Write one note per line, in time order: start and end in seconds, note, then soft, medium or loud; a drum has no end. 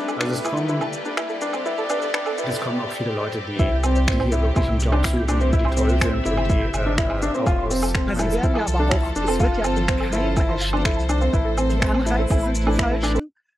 0.00 3.59 G3 medium
0.00 0.12 D4 medium
0.00 1.27 E4 medium
0.00 8.38 G4 medium
0.00 4.42 B4 medium
0.00 riser medium
0.08 0.17 A4 medium
0.08 low woodblock medium
0.08 shaker soft
0.20 0.36 D4 medium
0.20 0.29 B4 loud
0.20 finger snap medium
0.20 shaker soft
0.32 0.41 A4 loud
0.32 shaker soft
0.45 0.60 E4 medium
0.45 low woodblock medium
0.45 shaker medium
0.57 0.66 A4 medium
0.57 shaker soft
0.69 0.84 E4 medium
0.69 0.78 B4 loud
0.69 shaker soft
0.76 4.52 D5 medium
0.81 0.90 A4 loud
0.81 low woodblock medium
0.81 shaker soft
0.93 shaker medium
1.05 1.13 D4 medium
1.05 1.14 A4 medium
1.05 shaker soft
1.17 1.33 E4 medium
1.17 1.26 B4 loud
1.17 finger snap medium
1.17 low woodblock medium
1.17 shaker soft
1.29 1.38 A4 loud
1.29 shaker soft
1.41 1.49 D4 medium
1.41 shaker medium
1.53 1.61 C4 medium
1.53 1.62 A4 medium
1.53 low woodblock medium
1.53 shaker soft
1.66 1.81 E4 loud
1.66 1.74 B4 loud
1.66 shaker soft
1.78 1.87 A4 loud
1.78 shaker soft
1.90 2.05 D4 medium
1.90 1.99 B4 loud
1.90 low woodblock medium
1.90 shaker medium
2.02 2.11 A4 loud
2.02 shaker soft
2.14 2.29 D4 medium
2.14 2.23 B4 loud
2.14 finger snap loud
2.14 shaker soft
2.26 2.35 A4 loud
2.26 low woodblock medium
2.26 shaker soft
2.38 2.53 E4 medium
2.38 2.47 B4 loud
2.38 shaker medium
2.50 2.59 A4 loud
2.50 shaker soft
2.62 swell medium
3.59 4.52 C2 loud
3.59 7.47 C3 medium
3.59 3.75 E4 loud
3.59 3.65 C5 loud
3.59 kick loud
3.59 shaker soft
3.72 3.77 G6 medium
3.83 3.99 C4 medium
3.83 low woodblock medium
3.83 shaker medium
3.91 8.22 C4 medium
3.96 4.02 C5 medium
3.96 shaker soft
4.08 4.23 C4 medium
4.08 4.17 E5 medium
4.08 finger snap loud
4.08 kick loud
4.08 shaker soft
4.20 4.29 C5 loud
4.20 low woodblock medium
4.32 4.47 E4 medium
4.32 shaker medium
4.44 4.53 C5 medium
4.56 6.21 C2 loud
4.56 4.71 E4 medium
4.56 4.60 C6 medium
4.56 kick loud
4.56 low woodblock medium
4.56 shaker soft
4.68 4.74 E6 medium
4.80 shaker medium
4.92 5.00 D4 medium
4.92 4.98 C5 medium
4.92 low woodblock medium
5.04 5.20 E4 medium
5.04 5.10 C5 loud
5.04 finger snap loud
5.04 kick loud
5.04 shaker soft
5.17 5.22 G6 medium
5.28 5.36 D4 medium
5.28 low woodblock medium
5.28 shaker medium
5.34 8.11 E5 medium
5.41 5.49 C4 medium
5.41 5.47 C5 medium
5.41 shaker soft
5.53 5.68 E4 loud
5.53 5.62 E5 loud
5.53 kick loud
5.53 shaker soft
5.65 5.74 C5 loud
5.65 low woodblock medium
5.77 5.92 C4 medium
5.77 shaker medium
5.89 5.98 C5 medium
5.89 shaker soft
6.01 6.17 C4 medium
6.01 6.05 C6 medium
6.01 finger snap medium
6.01 kick loud
6.01 low woodblock medium
6.01 shaker soft
6.13 6.19 E6 medium
6.25 6.69 G1 loud
6.25 6.41 E4 medium
6.25 shaker medium
6.37 6.43 C5 medium
6.37 low woodblock medium
6.49 6.65 E4 medium
6.49 6.55 C5 medium
6.49 kick loud
6.49 shaker soft
6.61 6.67 G6 medium
6.74 7.30 G1 medium
6.74 low woodblock medium
6.74 shaker medium
6.86 6.94 D4 medium
6.86 6.92 C5 medium
6.98 7.13 E4 medium
6.98 7.07 E5 loud
6.98 finger snap loud
6.98 kick loud
6.98 shaker soft
7.10 7.19 C5 loud
7.10 low woodblock medium
7.22 7.30 D4 medium
7.22 shaker medium
7.34 7.42 C4 medium
7.34 7.43 C5 medium
7.34 shaker soft
7.46 8.39 F1 loud
7.46 11.34 F3 medium
7.46 7.62 F4 loud
7.46 7.50 A5 medium
7.46 kick loud
7.46 low woodblock medium
7.46 shaker soft
7.58 7.64 C6 medium
7.71 7.86 C4 medium
7.71 11.33 F4 medium
7.71 12.61 A4 medium
7.71 shaker medium
7.82 7.88 A4 medium
7.82 low woodblock medium
7.82 shaker soft
7.95 8.10 C4 medium
7.95 8.01 A4 loud
7.95 finger snap medium
7.95 kick loud
7.95 shaker soft
8.07 8.13 F6 medium
8.19 8.34 E4 medium
8.19 low woodblock medium
8.19 shaker medium
8.31 8.37 A4 medium
8.43 8.59 E4 medium
8.43 8.52 C5 medium
8.43 kick loud
8.43 shaker soft
8.55 8.64 A4 loud
8.55 low woodblock medium
8.64 9.11 C2 medium
8.64 13.20 C5 medium
8.64 shaker medium
8.79 8.87 D4 medium
8.79 8.88 A4 medium
8.91 9.07 E4 medium
8.91 8.95 A5 medium
8.91 finger snap loud
8.91 kick loud
8.91 low woodblock medium
8.91 shaker soft
9.03 9.09 C6 medium
9.16 9.66 F1 medium
9.16 9.24 D4 medium
9.16 shaker medium
9.27 9.36 C4 medium
9.27 9.33 A4 medium
9.27 low woodblock medium
9.27 shaker soft
9.39 9.55 F4 loud
9.39 9.45 A4 loud
9.39 kick loud
9.39 shaker soft
9.52 9.58 F6 medium
9.64 10.97 G1 medium
9.64 9.80 C4 medium
9.64 low woodblock medium
9.64 shaker medium
9.76 9.82 A4 medium
9.76 shaker soft
9.88 10.04 C4 medium
9.88 9.97 C5 loud
9.88 finger snap medium
9.88 kick loud
9.88 shaker soft
10.00 10.09 A4 loud
10.00 low woodblock medium
10.12 10.28 E4 medium
10.12 shaker medium
10.24 10.33 A4 medium
10.37 10.52 E4 medium
10.37 10.40 A5 medium
10.37 kick loud
10.37 low woodblock medium
10.37 shaker soft
10.49 10.55 C6 medium
10.61 10.64 F5 medium
10.61 shaker medium
10.73 10.81 D4 medium
10.73 10.82 C6 medium
10.73 low woodblock medium
10.85 11.01 E4 medium
10.85 10.91 A4 loud
10.85 finger snap medium
10.85 kick loud
10.85 shaker soft
10.97 11.29 C2 medium
10.97 11.03 A5 medium
11.09 11.17 D4 medium
11.09 low woodblock medium
11.09 shaker medium
11.21 11.29 C4 medium
11.21 11.27 F5 medium
11.21 shaker soft
11.33 12.26 A1 loud
11.33 13.20 A3 medium
11.33 11.49 E4 medium
11.33 11.42 B4 loud
11.33 kick medium
11.33 shaker soft
11.45 11.54 A4 loud
11.58 11.73 C4 medium
11.58 13.20 E4 medium
11.58 low woodblock medium
11.58 shaker medium
11.69 11.78 A4 medium
11.69 shaker soft
11.75 13.20 B4 medium
11.82 11.97 C4 medium
11.82 11.85 E5 medium
11.82 finger snap medium
11.82 kick loud
11.82 shaker soft
11.94 12.00 A5 medium
11.94 low woodblock medium
12.06 12.22 E4 medium
12.06 shaker medium
12.19 12.24 A4 medium
12.30 13.20 A1 loud
12.30 12.46 E4 medium
12.30 12.36 A4 loud
12.30 kick loud
12.30 low woodblock medium
12.30 shaker soft
12.43 12.48 B5 medium
12.55 shaker medium
12.67 12.74 D4 medium
12.67 12.72 A4 medium
12.67 low woodblock medium
12.78 12.94 E4 medium
12.78 12.87 B4 loud
12.78 finger snap loud
12.78 kick loud
12.78 shaker soft
12.91 13.00 A4 loud
13.03 13.11 D4 medium
13.03 low woodblock medium
13.03 shaker medium
13.15 13.20 C4 medium
13.15 13.20 A4 medium
13.15 shaker soft